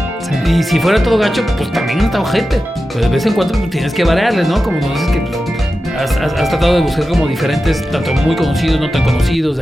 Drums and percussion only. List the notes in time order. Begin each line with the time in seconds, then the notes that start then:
0.20 closed hi-hat
0.33 closed hi-hat, high conga
0.45 kick, cross-stick, closed hi-hat
0.71 closed hi-hat, low conga
0.84 cross-stick, closed hi-hat
0.96 kick, closed hi-hat
1.10 high conga
1.22 cross-stick, closed hi-hat
1.35 closed hi-hat, high conga
1.48 kick, cross-stick, closed hi-hat
1.61 high conga
1.73 closed hi-hat, low conga
1.88 closed hi-hat
2.00 kick, cross-stick, closed hi-hat
2.25 closed hi-hat
2.38 closed hi-hat, high conga
2.51 kick, cross-stick, closed hi-hat
2.75 closed hi-hat, low conga
2.90 cross-stick, closed hi-hat
3.03 kick, closed hi-hat
3.16 high conga
3.29 cross-stick, closed hi-hat
3.41 closed hi-hat, high conga
3.54 kick, cross-stick, closed hi-hat
3.67 high conga
3.78 closed hi-hat, low conga
3.93 closed hi-hat
4.05 kick, cross-stick, closed hi-hat
4.30 closed hi-hat
4.43 closed hi-hat, high conga
4.55 kick, cross-stick, closed hi-hat
4.81 closed hi-hat, low conga
4.95 cross-stick, closed hi-hat
5.08 kick, closed hi-hat
5.20 high conga
5.33 cross-stick, closed hi-hat
5.46 closed hi-hat, high conga, low conga
5.59 kick, cross-stick, closed hi-hat
5.73 high conga
5.85 closed hi-hat, low conga
5.99 closed hi-hat
6.10 kick, cross-stick, closed hi-hat
6.37 closed hi-hat
6.50 closed hi-hat, high conga
6.62 kick, cross-stick, closed hi-hat
6.88 closed hi-hat, low conga
7.01 cross-stick, closed hi-hat
7.14 kick, closed hi-hat
7.40 cross-stick, closed hi-hat
7.53 closed hi-hat, high conga, low conga
7.65 kick, cross-stick, closed hi-hat
7.78 high conga
7.90 closed hi-hat, low conga
8.05 closed hi-hat
8.16 kick, cross-stick, closed hi-hat
8.42 closed hi-hat
8.55 closed hi-hat, high conga
8.68 kick, cross-stick, closed hi-hat
8.94 closed hi-hat, low conga
9.08 cross-stick, closed hi-hat
9.20 kick, closed hi-hat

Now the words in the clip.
sí. Y si fuera todo gacho, pues también está ojete. Pero de vez en cuando pues, tienes que variarle, ¿no? Como nos dices que pues, has, has- has tratado de buscar como diferentes, tanto muy conocidos, no tan conocidos, de